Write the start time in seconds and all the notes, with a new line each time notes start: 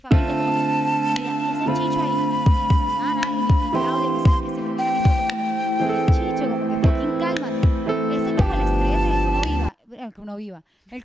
0.11 D3 A3 C4 D4 F4 C5 F5 A5, kick
1.16 finger snap
1.66 D3 A3 C4 F4 B5
2.46 kick
2.70 kick
3.23 finger snap
3.50 kick
3.73 E3 A3 C4 E4 G4 G5 C6
4.25 C6, kick
4.78 G5
5.05 kick
5.30 finger snap
5.79 E3 A3 C4 G#4
5.89 A4
6.08 kick
6.83 E3 A3 C4 E4, kick
7.37 finger snap
7.63 kick
7.86 E3 A3 C4 A4
8.37 G1 F3 B3 D4 F4 G4 D5 A5, kick
9.43 D2, finger snap